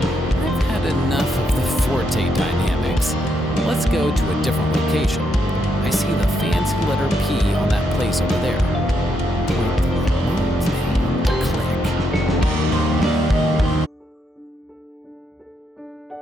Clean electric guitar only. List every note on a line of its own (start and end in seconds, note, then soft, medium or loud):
0.01 0.47 A#4 medium
0.47 1.19 C5 medium
1.19 1.50 D5 medium
1.50 2.38 C5 medium
2.39 2.84 A#4 medium
2.84 3.58 C5 medium
3.58 4.02 D5 loud
4.03 4.19 C5 medium
4.19 4.76 A#4 medium
4.77 5.20 A#4 medium
5.20 5.89 C5 medium
5.94 6.39 D5 medium
6.40 6.52 G5 loud
6.53 7.07 A5 loud
7.12 7.54 D5 medium
7.55 8.29 D#5 loud
8.31 8.75 D#5 loud
8.75 9.50 F5 loud
9.50 9.94 A#4 medium
9.92 10.05 C5 medium
10.05 11.27 D5 loud
11.28 11.81 C5 medium
12.13 12.41 A4 medium
12.41 12.72 A#4 loud
12.73 13.02 C5 loud
13.04 13.33 D5 loud
13.34 13.62 D#5 loud
13.63 13.87 C5 loud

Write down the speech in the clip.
I've had enough of the Forte dynamics. Let's go to a different location. I see the fancy letter P on that place over there. Point the remote and click.